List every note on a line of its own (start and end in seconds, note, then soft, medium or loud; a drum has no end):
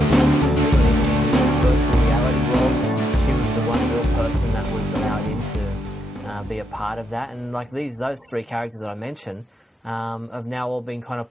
0.00 0.11 D3 medium
0.00 0.12 F#3 medium
0.00 0.12 A3 medium
0.00 0.13 D4 medium
0.00 4.30 F#4 medium
0.00 4.29 C#5 medium
0.00 6.70 D5 medium
0.00 9.11 A5 medium
0.10 0.31 D2 medium
0.10 0.42 D3 medium
0.10 0.42 F#3 medium
0.10 0.43 A3 medium
0.10 0.43 D4 medium
0.10 snare loud
0.10 open hi-hat medium
0.26 0.41 A3 medium
0.26 0.42 D4 medium
0.42 0.62 D2 medium
0.42 1.02 A4 medium
0.42 muted distorted electric guitar stroke soft
0.42 muted overdriven electric guitar stroke soft
0.42 open hi-hat medium
0.57 0.89 F#3 medium
0.57 0.89 A3 medium
0.57 0.87 D4 medium
0.72 0.92 D2 medium
0.72 kick loud
0.72 open hi-hat medium
0.88 1.02 F#3 medium
0.88 1.04 A3 medium
0.88 1.05 D4 medium
1.02 1.22 D2 medium
1.02 1.30 D3 medium
1.02 1.31 F#3 medium
1.02 1.33 A3 medium
1.02 1.33 D4 medium
1.02 2.83 A4 medium
1.02 open hi-hat medium
1.31 1.73 D2 medium
1.31 1.59 D3 medium
1.31 1.48 F#3 loud
1.31 1.47 A3 loud
1.31 1.46 D4 loud
1.31 snare loud
1.31 open hi-hat medium
1.46 1.60 F#3 medium
1.46 1.62 A3 medium
1.46 1.63 D4 medium
1.60 1.91 D3 medium
1.60 1.77 F#3 medium
1.60 1.76 A3 medium
1.60 1.75 D4 medium
1.60 kick medium
1.60 open hi-hat medium
1.76 1.92 F#3 medium
1.76 1.94 A3 medium
1.76 1.94 D4 medium
1.92 2.13 B2 medium
1.92 2.22 D3 medium
1.92 2.23 F#3 medium
1.92 2.24 A3 loud
1.92 2.25 D4 medium
1.92 kick loud
1.92 open hi-hat medium
2.23 2.43 D2 medium
2.23 2.51 D3 medium
2.23 2.53 F#3 medium
2.23 2.54 A3 medium
2.23 2.55 D4 medium
2.23 open hi-hat soft
2.52 2.74 B1 medium
2.52 2.84 D3 medium
2.52 2.83 F#3 medium
2.52 2.85 A3 medium
2.52 2.85 D4 medium
2.52 snare loud
2.52 open hi-hat medium
2.67 2.83 A3 medium
2.67 2.83 D4 medium
2.83 3.03 A2 medium
2.83 3.44 A4 medium
2.83 muted distorted electric guitar stroke soft
2.83 muted overdriven electric guitar stroke medium
2.83 open hi-hat soft
2.98 3.30 F#3 medium
2.98 3.29 A3 medium
2.98 3.28 D4 medium
3.14 3.34 D2 medium
3.14 kick loud
3.14 open hi-hat medium
3.29 3.43 F#3 medium
3.29 3.45 A3 medium
3.29 3.45 D4 medium
3.43 3.64 A2 medium
3.43 3.73 D3 medium
3.43 3.73 F#3 medium
3.43 3.75 A3 medium
3.43 3.75 D4 medium
3.43 4.37 A4 medium
3.43 open hi-hat medium
3.73 3.93 D2 medium
3.73 4.02 D3 medium
3.73 3.90 F#3 loud
3.73 3.90 A3 loud
3.73 3.88 D4 loud
3.73 snare loud
3.73 open hi-hat medium
3.89 4.03 F#3 medium
3.89 4.04 A3 medium
3.89 4.04 D4 medium
4.03 4.24 F#2 medium
4.03 4.31 D3 medium
4.03 4.18 F#3 medium
4.03 4.19 A3 medium
4.03 4.34 C#4 medium
4.03 4.16 D4 medium
4.03 kick medium
4.03 open hi-hat medium
4.17 4.32 F#3 medium
4.17 4.35 A3 medium
4.17 4.31 D4 medium
4.33 4.54 G1 medium
4.33 4.92 G2 medium
4.33 4.62 D3 medium
4.33 4.64 G3 medium
4.33 4.63 B3 loud
4.33 4.64 D4 loud
4.33 9.11 G4 medium
4.33 6.72 B4 medium
4.33 kick loud
4.33 open hi-hat medium
4.63 4.85 G1 medium
4.63 4.92 G2 medium
4.63 4.93 D3 medium
4.63 4.94 G3 medium
4.63 4.94 B3 medium
4.63 4.95 D4 medium
4.63 open hi-hat medium
4.93 5.15 G1 medium
4.93 5.54 G2 medium
4.93 5.23 D3 medium
4.93 5.24 G3 medium
4.93 5.23 B3 loud
4.93 5.24 D4 loud
4.93 snare loud
4.93 open hi-hat medium
5.08 5.24 D3 medium
5.08 5.25 G3 medium
5.24 5.45 G1 medium
5.24 5.83 A4 medium
5.24 muted overdriven electric guitar stroke soft
5.24 muted distorted electric guitar stroke soft
5.24 open hi-hat soft
5.39 5.70 D3 medium
5.39 5.71 G3 medium
5.39 5.70 B3 medium
5.39 5.68 D4 medium
5.54 5.75 G1 medium
5.54 6.43 D4 medium
5.54 kick loud
5.54 open hi-hat medium
5.69 5.84 D3 medium
5.69 5.85 G3 medium
5.69 5.84 B3 medium
5.69 5.85 D4 medium
5.83 6.05 G1 medium
5.83 6.12 G2 medium
5.83 6.13 D3 medium
5.83 6.15 G3 medium
5.83 6.14 B3 medium
5.83 6.15 D4 medium
5.83 6.77 A4 medium
5.83 open hi-hat medium
6.14 6.56 G1 medium
6.14 6.59 G2 medium
6.14 6.42 D3 loud
6.14 6.31 G3 loud
6.14 6.29 B3 medium
6.14 6.28 D4 loud
6.14 snare loud
6.14 open hi-hat medium
6.29 6.45 G3 medium
6.29 6.44 B3 medium
6.29 6.45 D4 medium
6.43 6.72 G2 medium
6.43 6.72 D3 medium
6.43 6.61 G3 medium
6.43 6.59 B3 medium
6.43 6.57 D4 medium
6.43 kick medium
6.43 open hi-hat medium
6.59 6.73 D3 medium
6.59 6.75 G3 medium
6.59 6.73 B3 medium
6.59 6.72 D4 medium
6.73 6.95 A1 medium
6.73 7.32 A2 medium
6.73 7.03 E3 medium
6.73 7.04 G3 medium
6.73 7.04 A3 medium
6.73 7.04 C4 medium
6.73 7.05 E4 loud
6.73 9.12 C5 medium
6.73 9.12 E5 medium
6.73 kick loud
6.73 open hi-hat medium
7.04 7.25 A1 medium
7.04 7.32 A2 medium
7.04 7.33 E3 medium
7.04 8.55 G3 medium
7.04 7.33 A3 medium
7.04 7.34 C4 medium
7.04 7.34 E4 medium
7.04 open hi-hat medium
7.33 7.55 G1 medium
7.33 7.94 A2 medium
7.33 7.63 E3 medium
7.33 7.63 A3 medium
7.33 7.64 C4 medium
7.33 7.64 E4 medium
7.33 snare medium
7.33 open hi-hat medium
7.50 7.65 E3 medium
7.50 7.65 A3 medium
7.64 7.85 E2 medium
7.64 8.24 A4 medium
7.64 muted overdriven electric guitar stroke soft
7.64 muted distorted electric guitar stroke soft
7.64 open hi-hat soft
7.79 8.10 E3 medium
7.79 8.10 A3 medium
7.79 8.09 C4 medium
7.79 8.08 E4 medium
7.95 8.15 A1 medium
7.95 8.83 E4 medium
7.95 kick loud
7.95 snare medium
8.09 8.24 E3 medium
8.09 8.23 A3 medium
8.09 8.24 C4 medium
8.09 8.25 E4 medium
8.09 snare medium
8.23 8.45 E2 medium
8.23 8.53 A2 medium
8.23 8.53 E3 medium
8.23 8.54 A3 medium
8.23 8.54 C4 medium
8.23 8.55 E4 medium
8.23 9.15 A4 medium
8.23 high tom medium
8.40 high tom medium
8.53 8.75 A1 medium
8.53 8.99 A2 medium
8.53 8.81 E3 medium
8.53 8.69 A3 medium
8.53 8.68 C4 medium
8.53 8.66 E4 medium
8.53 mid tom medium
8.67 8.82 A3 medium
8.67 8.83 C4 medium
8.67 8.84 E4 medium
8.67 mid tom medium
8.82 9.06 C2 medium
8.82 9.13 A2 medium
8.82 9.12 E3 medium
8.82 9.00 A3 medium
8.82 8.98 C4 medium
8.82 8.97 E4 medium
8.82 floor tom medium
8.98 9.14 E3 medium
8.98 9.14 A3 medium
8.98 9.13 C4 medium
8.98 9.12 E4 medium
8.98 floor tom medium